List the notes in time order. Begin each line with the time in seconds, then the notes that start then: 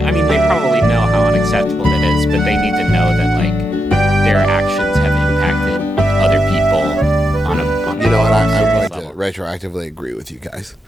Already playing: D2 D3 F#3 A3 D4 F#4
0.11 D5
0.29 F#3 A3 D4 F#4 G4 B4 D5 E5
0.50 F#4
0.56 A4
0.81 A1 F#3 A3 D4 F#4 D5
1.13 A3 D4 F#4
1.32 F#3 A3 D4 F#4
1.65 A3 D4 F#4
1.84 D2 D3 F#3 A3 D4 F#4 B5
2.29 A5
2.35 F#3 A3 D4 F#4 F#5
2.72 F#5
2.87 A1 F#3 A3 D4 F#4
3.20 A3 D4 F#4
3.38 F#3 A3 D4 F#4
3.72 A3 D4 F#4
3.91 G1 G2 D3 G3 B3 D4 F#4 G4 B4 D5 G5
4.11 G4
4.34 E5
4.42 G3 B3 D4 G4 D5
4.78 B4
4.94 D2 G3 B3 D4 G4
5.27 G3 B3 D4 G4
5.46 G3 B3 D4 G4
5.79 G3 B3 D4 G4
5.98 G1 G2 D3 G3 B3 D4 G4 B4 D5 E5
6.30 G3 B3 D4 G4
6.49 G3 B3 D4 G4
6.82 G3 B3 D4 G4
6.97 C#5
7.01 D2 D5
7.34 B4
7.48 A4
7.53 G3 B3 D4 G4 B4
7.86 G3 B3 D4 G4
8.00 D#5
8.05 A1 A2 E3 A3 C#4 G4 A4 B4 D5 E5
8.30 A4 C#5 E5
8.37 A3 C#4 A4
8.56 E3 A3 C#4 A4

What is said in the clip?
I mean, they probably know how unacceptable that is, but they need to know that like their actions have impacted other people on a. On a You know what? I, I'm serious going to retroactively agree with you guys.